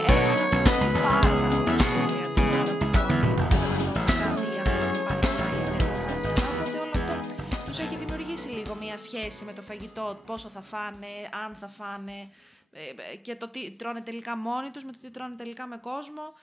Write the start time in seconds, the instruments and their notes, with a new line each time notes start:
Already playing: analog synth pad D#3 F#3 A3 B3 F#4, alto saxophone A4
0.08 slap bass B2, analog polysynth F#3 A3 B3 D#4 B4, alto saxophone C#5, kick, closed hi-hat
0.24 horn section B3 A4 D#5, clean electric guitar B3, closed hi-hat
0.38 muted clean electric guitar stroke, closed hi-hat
0.52 slap bass B1, clean electric guitar C#4, closed hi-hat
0.66 horn section B3 A4 D#5, clean electric guitar C#4, alto saxophone B4, kick, snare, clap
0.81 slap bass C#2, closed hi-hat
0.94 slap bass C#2, analog synth pad C#3 E3 E4, analog polysynth E3 G#3 B3 C#4 G#4, open hi-hat
1.09 slap bass C2, clean electric guitar B3, closed hi-hat
1.23 slap bass C#2, clean electric guitar C#4, alto saxophone G#4, kick, closed hi-hat
1.38 muted clean electric guitar stroke, closed hi-hat
1.52 clean electric guitar C#4, closed hi-hat
1.67 slap bass E2, horn section C#4 B4 E5, closed hi-hat
1.74 alto saxophone A4
1.80 slap bass B2, alto saxophone G#4, muted clean electric guitar stroke, kick, snare, clap
1.95 analog polysynth E3 G#3 B3 C#4 G#4, clean electric guitar B3, closed hi-hat
2.09 clean electric guitar B3, closed hi-hat
2.24 closed hi-hat
2.37 slap bass C#3, analog polysynth E3 G#3 B3 C#4 G#4, alto saxophone G#4, kick, closed hi-hat
2.52 horn section C#4 B4 E5, clean electric guitar C#4, closed hi-hat
2.66 muted clean electric guitar stroke, closed hi-hat
2.81 slap bass C#2, clean electric guitar E4, closed hi-hat
2.94 horn section C#4 B4 E5, alto saxophone B4, kick, clap, high tom
3.09 slap bass E2, clean electric guitar C#4, mid tom
3.23 slap bass E1, analog polysynth E3 G#3 B3 C#4 F#4, muted clean electric guitar stroke, mid tom
3.38 slap bass F1, clean electric guitar B3, floor tom
3.51 slap bass F#1, analog polysynth F#3 A3 C#4 E4 G#4, analog synth pad A3 C#4 F#4, clean electric guitar F#4, kick, crash
3.66 closed hi-hat
3.80 clean electric guitar C#4, closed hi-hat
3.95 slap bass A1, horn section C#4 A4 E5, closed hi-hat
4.08 slap bass E2, alto saxophone E5, muted clean electric guitar stroke, kick, snare, clap
4.24 analog polysynth F#3 A3 C#4 E4 A4, clean electric guitar A3, closed hi-hat
4.31 alto saxophone D#5
4.37 clean electric guitar A3, alto saxophone C#5, closed hi-hat
4.53 closed hi-hat
4.65 slap bass F#2, analog polysynth F#3 A3 C#4 E4 G#4, kick, closed hi-hat
4.81 clean electric guitar B3, horn section C#4 A4 E5, closed hi-hat
4.95 muted clean electric guitar stroke, closed hi-hat
5.09 slap bass F#1, clean electric guitar C#4, closed hi-hat
5.22 horn section C#4 A4 E5, clean electric guitar C#4, alto saxophone C#5, kick, snare, clap
5.38 slap bass A1, muted clean electric guitar stroke, closed hi-hat
5.51 slap bass E1, analog polysynth E3 G#3 B3 D#4 G#4, analog synth pad B3 D#4 G#4, open hi-hat
5.66 slap bass D#1, clean electric guitar D#4, closed hi-hat
5.79 slap bass E1, clean electric guitar E4, alto saxophone B4, kick, closed hi-hat
5.95 muted clean electric guitar stroke, closed hi-hat
6.09 clean electric guitar C#4, closed hi-hat
6.24 slap bass G#1, horn section B3 G#4 D#5, closed hi-hat
6.37 slap bass D#2, muted clean electric guitar stroke, kick, snare, clap
6.52 analog polysynth E3 G#3 B3 D#4 B4, clean electric guitar B3, closed hi-hat
6.66 clean electric guitar B3, closed hi-hat
6.82 closed hi-hat
6.94 slap bass E2, analog polysynth E3 G#3 B3 D#4 G#4, kick, closed hi-hat
7.09 horn section B3 G#4 D#5, clean electric guitar C#4, closed hi-hat
7.24 closed hi-hat
7.38 slap bass F#1, clean electric guitar D#4, closed hi-hat
7.51 horn section B3 G#4 D#5, kick, snare, clap
7.54 clap
7.67 slap bass G#1, clean electric guitar C#4, closed hi-hat
7.80 slap bass B1, analog synth pad D#3 F#3 A3 B3 F#4, analog polysynth F#3 A3 B3 D#4 A4, muted clean electric guitar stroke, open hi-hat
7.95 slap bass A#1, clean electric guitar B3, closed hi-hat
8.09 slap bass B1, clean electric guitar B3, kick, closed hi-hat
8.24 muted clean electric guitar stroke, closed hi-hat
8.37 clean electric guitar C#4, alto saxophone B4, closed hi-hat
8.52 slap bass C#2, horn section B3 A4 D#5, closed hi-hat
8.66 slap bass D#2, alto saxophone A4, muted clean electric guitar stroke, kick, snare, clap
8.81 analog polysynth F#3 A3 B3 D#4 B4, clean electric guitar A3, closed hi-hat
8.94 clean electric guitar A3, closed hi-hat
9.10 closed hi-hat
9.17 alto saxophone D#5
9.23 slap bass B2, analog polysynth F#3 A3 B3 D#4 B4, alto saxophone C#5, kick, closed hi-hat
9.38 horn section B3 A4 D#5, clean electric guitar B3, closed hi-hat
9.52 muted clean electric guitar stroke, closed hi-hat
9.66 slap bass B1, clean electric guitar C#4, alto saxophone B4, closed hi-hat
9.80 horn section B3 A4 D#5, clean electric guitar C#4, alto saxophone G#4, kick, snare, clap
9.95 slap bass C#2, muted clean electric guitar stroke, closed hi-hat
10.08 slap bass C#2, analog synth pad C#3 E3 G#3 E4, analog polysynth E3 G#3 B3 C#4 G#4, open hi-hat
10.24 slap bass C2, clean electric guitar B3, alto saxophone F#4, closed hi-hat
10.37 slap bass C#2, clean electric guitar C#4, alto saxophone E4, kick, closed hi-hat
10.52 closed hi-hat
10.65 clean electric guitar C#4, closed hi-hat
10.80 slap bass E2, horn section C#4 B4 E5, closed hi-hat
10.94 slap bass B2, muted clean electric guitar stroke, kick, snare, clap
11.09 analog polysynth E3 G#3 B3 C#4 D#4, clean electric guitar B3, closed hi-hat
11.23 clean electric guitar B3, closed hi-hat
11.38 closed hi-hat
11.51 slap bass C#3, analog polysynth E3 G#3 B3 C#4 F#4, kick, closed hi-hat
11.67 horn section C#4 B4 E5, clean electric guitar C#4, closed hi-hat
11.80 muted clean electric guitar stroke, closed hi-hat
11.95 slap bass C#2, clean electric guitar E4, closed hi-hat
12.09 horn section C#4 B4 E5, kick, snare, clap
12.24 slap bass E2, clean electric guitar C#4
12.37 slap bass B1, analog polysynth E3 G#3 B3 C#4 G#4, snare
12.53 slap bass C2, clean electric guitar B3, snare